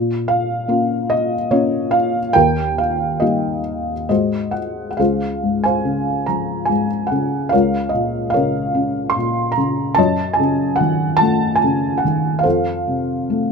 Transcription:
0.00 2.31 A#2 medium
0.28 1.12 F5 medium
0.68 1.35 A#3 medium
0.68 1.35 C#4 soft
0.68 1.35 F4 medium
1.10 1.52 D#5 medium
1.51 2.19 A#3 soft
1.51 2.19 C#4 soft
1.51 2.19 F4 medium
1.51 1.94 C#5 medium
1.91 2.32 F5 medium
2.33 4.06 D#2 medium
2.33 3.60 A#4 medium
2.33 2.79 G5 loud
2.78 3.22 F5 medium
3.20 3.92 G3 soft
3.20 3.92 A#3 soft
3.20 3.92 D#4 soft
3.20 4.51 G4 soft
3.20 4.08 D#5 medium
4.09 4.97 G#2 medium
4.09 4.96 F#4 soft
4.09 4.96 C5 soft
4.09 4.56 D#5 medium
4.51 4.88 F#5 medium
4.91 4.99 F#5 soft
4.97 7.49 C#2 medium
4.97 6.24 G#4 medium
4.97 5.64 C5 soft
4.97 5.64 F5 medium
5.43 6.68 G#2 soft
5.64 6.87 C5 medium
5.64 6.87 F5 soft
5.64 6.24 G#5 medium
5.85 7.10 C#3 soft
6.26 7.49 F3 soft
6.26 6.70 A#5 medium
6.65 7.06 G#5 medium
6.69 7.50 G#2 soft
7.07 7.52 F#5 medium
7.11 7.52 C#3 soft
7.49 8.33 A#4 medium
7.49 8.32 C#5 medium
7.49 7.90 F5 medium
7.54 9.94 C#2 medium
7.89 8.33 D#5 medium
7.94 9.15 A#2 soft
8.30 9.52 A#4 medium
8.30 9.52 C#5 medium
8.30 9.16 F5 medium
8.36 9.56 C#3 soft
8.75 9.94 C#4 medium
9.10 9.55 C6 medium
9.16 9.96 A#2 medium
9.52 9.97 A#5 medium
9.57 9.97 C#3 soft
9.95 12.41 F#2 medium
9.95 11.18 D#5 medium
9.95 10.39 A5 loud
9.99 11.18 C#5 medium
10.33 10.79 G#5 medium
10.40 11.62 C#3 soft
10.76 11.20 F#5 medium
10.80 12.03 D#3 medium
11.17 11.57 A5 loud
11.21 12.42 A3 soft
11.56 12.02 G#5 medium
11.64 12.44 C#3 medium
11.98 12.44 F#5 medium
12.05 12.45 D#3 soft
12.39 13.51 F5 medium
12.43 13.51 F2 medium
12.43 13.51 A4 medium
12.43 13.51 C5 medium
12.87 13.51 C3 soft
13.30 13.51 A3 soft

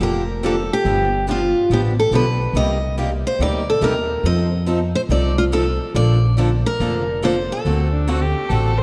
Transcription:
0.00 0.68 F1 medium
0.00 0.22 D3 medium
0.00 0.22 F3 medium
0.00 0.22 A#3 medium
0.00 0.22 D4 medium
0.00 0.22 G4 medium
0.00 0.45 A#4 medium
0.43 0.54 D3 medium
0.43 0.54 F3 medium
0.43 0.54 A#3 medium
0.43 0.55 D4 medium
0.43 0.55 G4 medium
0.43 0.72 A4 medium
0.73 1.25 G4 medium
0.85 1.53 G1 medium
0.85 1.07 D3 medium
0.85 1.07 F3 medium
0.85 1.07 B3 medium
0.85 1.07 D4 medium
0.85 1.08 G4 medium
1.28 1.39 D3 medium
1.28 1.39 F3 medium
1.28 1.39 B3 medium
1.28 1.40 D4 medium
1.28 1.73 F4 medium
1.28 1.40 G4 medium
1.70 2.06 A1 medium
1.70 1.92 D3 medium
1.70 1.92 F3 medium
1.70 1.92 B3 medium
1.70 1.92 D4 medium
1.70 1.93 G4 medium
1.70 1.80 G4 medium
2.00 2.14 A4 medium
2.11 2.48 B1 medium
2.11 2.24 D3 medium
2.11 2.24 F3 medium
2.11 2.24 B3 medium
2.11 2.25 D4 medium
2.11 2.25 G4 medium
2.15 2.56 B4 medium
2.53 3.22 C2 medium
2.53 2.76 C3 medium
2.53 2.77 G3 medium
2.53 2.77 A#3 medium
2.53 2.77 D#4 medium
2.53 2.77 G4 medium
2.53 2.95 D#5 medium
2.98 3.09 C3 medium
2.98 3.09 G3 medium
2.98 3.09 A#3 medium
2.98 3.09 D#4 medium
2.98 3.09 G4 medium
3.27 3.40 C5 medium
3.39 3.75 D2 medium
3.39 3.62 C3 medium
3.39 3.62 G3 medium
3.39 3.62 A#3 medium
3.39 3.62 D#4 medium
3.39 3.62 G4 medium
3.39 3.69 D5 medium
3.70 3.83 A4 medium
3.81 4.18 D#2 medium
3.81 3.93 C3 medium
3.81 3.93 G3 medium
3.81 3.94 A#3 medium
3.81 3.94 D#4 medium
3.81 3.94 G4 medium
3.81 4.27 A#4 medium
4.23 4.92 F2 medium
4.23 4.47 F3 medium
4.23 4.47 C4 medium
4.23 4.47 D#4 medium
4.23 4.47 A4 medium
4.23 4.65 D#5 medium
4.66 4.78 F3 medium
4.66 4.78 C4 medium
4.66 4.78 D#4 medium
4.66 4.79 A4 medium
4.95 5.00 C5 medium
5.09 5.77 C2 medium
5.09 5.32 F3 medium
5.09 5.32 C4 medium
5.09 5.32 D#4 medium
5.09 5.32 A4 medium
5.09 5.36 D5 medium
5.38 5.43 F4 medium
5.52 5.64 F3 medium
5.52 5.64 C4 medium
5.52 5.64 D#4 medium
5.52 5.92 A4 medium
5.52 5.64 A4 medium
5.94 6.63 A#1 medium
5.94 6.16 D3 medium
5.94 6.16 F3 medium
5.94 6.17 A#3 medium
5.94 6.17 D4 medium
5.94 6.17 A4 medium
5.94 6.35 D5 medium
6.38 6.49 D3 medium
6.38 6.49 F3 medium
6.38 6.49 A#3 medium
6.38 6.49 D4 medium
6.38 6.49 A4 medium
6.66 7.25 A#4 medium
6.80 7.48 F1 medium
6.80 7.02 D3 medium
6.80 7.02 F3 medium
6.80 7.02 A#3 medium
6.80 7.02 D4 medium
6.80 7.02 A4 medium
7.22 7.34 D3 medium
7.22 7.34 F3 medium
7.22 7.34 A#3 loud
7.22 7.34 D4 medium
7.22 7.34 A4 loud
7.22 7.51 C5 medium
7.52 8.82 A4 medium
7.65 8.33 D2 medium
7.65 7.87 D3 medium
7.65 7.87 A3 medium
7.65 7.87 C4 medium
7.65 7.87 F#4 medium
7.65 7.87 A4 medium
7.92 8.10 D4 medium
8.07 8.19 D3 medium
8.07 8.19 A3 medium
8.07 8.19 C4 medium
8.07 8.19 F#4 medium
8.07 8.23 F#4 medium
8.07 8.19 A4 medium
8.21 8.51 G4 medium
8.49 8.82 A1 medium
8.49 8.72 D3 medium
8.49 8.72 A3 medium
8.49 8.72 C4 medium
8.49 8.72 F#4 medium
8.49 8.79 A4 medium
8.49 8.72 A4 medium
8.78 8.82 C5 medium

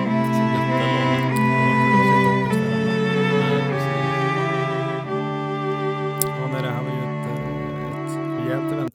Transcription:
0.00 0.10 G3 loud
0.06 2.52 C3 loud
0.06 0.68 A3 loud
0.06 0.71 A3 medium
0.06 1.34 E4 loud
0.70 1.32 B3 medium
0.70 1.31 C4 loud
1.32 1.94 A3 medium
1.32 1.94 A3 loud
1.32 2.52 B4 loud
1.92 2.51 G3 medium
1.92 2.52 G3 loud
2.50 5.10 C#3 loud
2.50 3.75 F#3 loud
2.50 3.08 A3 medium
2.50 3.74 A4 loud
3.09 3.75 B3 medium
3.73 5.09 E3 medium
3.73 4.40 C#4 medium
3.73 5.08 G4 loud
4.39 5.08 E4 medium
5.08 8.88 D3 medium
5.08 6.35 A3 medium
5.08 8.88 D4 medium
5.08 6.52 G4 loud
6.51 7.93 A3 medium
6.51 8.88 F#4 medium
7.91 8.88 E4 medium

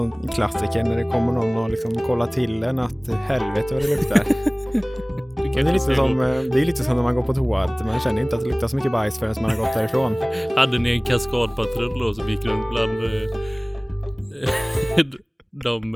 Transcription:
0.00 0.51 D2 medium
0.00 0.28 F#4 medium
0.11 0.36 D4 soft
0.11 0.35 A4 soft
0.28 0.67 E4 medium
0.40 0.54 D4 soft
0.40 0.54 A4 soft
0.54 1.36 E2 medium
0.54 1.11 E4 medium
0.54 1.11 G4 medium
0.54 1.12 B4 medium
0.54 1.12 E5 medium
0.85 1.37 G4 medium
1.11 1.55 E4 medium
1.11 1.53 G4 medium
1.11 1.55 B4 medium
1.11 1.55 E5 medium
1.41 1.98 A4 medium
1.54 1.78 E4 medium
1.54 1.77 G4 soft
1.69 2.84 E2 medium
1.96 2.21 E4 medium
1.96 2.19 G4 soft
1.96 2.27 G4 medium
2.27 2.79 E4 medium
2.39 2.64 E4 soft
2.39 2.62 G4 soft
2.67 2.92 E4 soft
2.67 2.90 G4 soft
2.82 3.06 F#1 medium
3.10 3.78 G1 medium
3.10 3.34 D4 medium
3.10 3.51 F#4 medium
3.10 3.33 B4 soft
3.38 3.82 D4 medium
3.38 3.82 G4 medium
3.38 3.82 A4 medium
3.38 3.80 B4 medium
3.55 3.94 A4 medium
3.81 4.06 D4 soft
3.81 4.04 B4 soft
3.95 5.05 G1 medium
3.95 4.23 G4 medium
4.24 4.48 D4 medium
4.24 4.82 G4 medium
4.24 4.47 B4 soft
4.66 4.90 D4 soft
4.66 4.89 B4 soft
4.82 5.21 B4 medium
4.94 5.19 D4 soft
4.94 5.17 B4 soft
5.09 5.33 B1 medium
5.37 6.05 C2 medium
5.37 5.61 C4 medium
5.37 5.60 G4 medium
5.37 5.91 G4 medium
5.66 6.09 C4 medium
5.66 6.09 E4 medium
5.66 6.07 G4 medium
5.66 6.10 C5 medium
5.96 6.48 A4 medium
6.08 6.33 C4 soft
6.08 6.31 G4 soft
6.23 7.33 C2 medium
6.51 6.75 C4 medium
6.51 6.74 G4 soft
6.51 6.81 G4 medium
6.81 7.33 E4 medium
6.93 7.18 C4 soft
6.93 7.16 G4 soft
7.21 7.46 C4 soft
7.21 7.44 G4 soft
7.37 7.65 C2 medium
7.64 8.32 D2 medium
7.64 7.89 D4 medium
7.64 8.06 F#4 medium
7.64 7.87 A4 medium
7.93 8.36 D4 medium
7.93 8.37 F#4 medium
7.93 8.34 A4 medium
7.93 8.37 D5 medium
8.09 8.52 A4 medium
8.35 8.60 D4 soft
8.35 8.58 A4 soft
8.50 9.60 D2 medium
8.50 8.59 G4 medium
8.78 9.02 D4 medium
8.78 9.36 F#4 medium
8.78 9.01 A4 medium
9.21 9.45 D4 soft
9.21 9.44 A4 soft
9.36 9.76 E4 medium
9.49 9.63 D4 soft
9.49 9.63 A4 soft
9.63 10.46 E2 medium
9.63 10.20 E4 medium
9.63 10.20 G4 medium
9.63 10.22 B4 medium
9.63 10.21 E5 medium
9.94 10.50 A4 medium
10.20 10.63 E4 medium
10.20 10.61 G4 medium
10.20 10.64 B4 medium
10.20 10.64 E5 medium
10.50 11.02 G4 medium
10.62 10.87 E4 soft
10.62 10.85 G4 soft
10.77 11.87 E1 medium
11.05 11.29 E4 medium
11.05 11.28 G4 medium
11.05 11.63 G4 medium
11.48 11.72 E4 soft
11.48 11.71 G4 soft
11.63 12.02 B4 medium
11.77 12.01 E4 soft
11.77 11.99 G4 soft
11.91 12.14 F#1 medium
12.19 12.87 G1 medium
12.19 12.72 G4 medium
12.19 12.43 G4 medium
12.19 12.42 D5 medium
12.47 12.90 G4 medium
12.47 12.91 A4 medium
12.47 12.91 B4 medium
12.47 12.89 D5 medium
12.77 13.34 A4 medium
12.90 13.14 G4 soft
12.90 13.13 D5 soft
13.05 13.86 G1 medium
13.32 13.86 G4 medium
13.32 13.57 G4 medium
13.32 13.55 D5 medium
13.75 13.99 G4 soft
13.75 13.98 D5 soft
13.90 14.13 G1 medium
14.03 14.28 G4 soft
14.03 14.26 D5 soft
14.18 14.30 G1 medium
14.46 14.99 A1 loud
14.46 14.89 E4 medium
14.46 14.89 G4 medium
14.46 14.88 A4 medium
14.46 14.89 C5 medium
14.46 14.55 C5 medium
14.46 kick medium
14.46 crash medium
14.46 shaker medium
14.61 shaker soft
14.74 14.99 A4 medium
14.74 kick medium
14.74 shaker medium
14.89 14.99 E4 soft
14.89 14.99 G4 soft
14.89 14.99 A4 medium
14.89 shaker soft

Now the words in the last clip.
en klassiker när det kommer någon och liksom kollar till en att eh, helvete vad det luktar. Men det, är lite som, det är lite som när man går på toa, man känner inte att det luktar så mycket bajs förrän man har gått därifrån. Hade ni en kaskadpatrull då som gick runt bland de